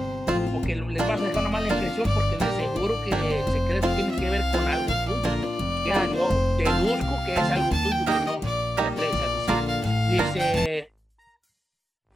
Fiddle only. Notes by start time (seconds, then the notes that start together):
Already playing: C5
1.18 D5
1.33 D5
1.53 D#5
1.69 F5
2.05 D5
2.40 A#4
2.59 C5
2.76 D5
3.12 D5
3.31 C5
3.82 F5
4.11 E5
4.17 F5
4.72 G5
4.88 F5
5.08 D5
5.24 A#4
5.44 D5
6.14 C5
6.66 F5
6.85 F5
7.01 F5
7.56 G5
7.72 A5
7.91 G5
8.08 G5
8.27 D#5
8.43 D5
8.97 D5
9.48 F5
9.68 F5
9.83 F5
10.38 G5
10.55 A5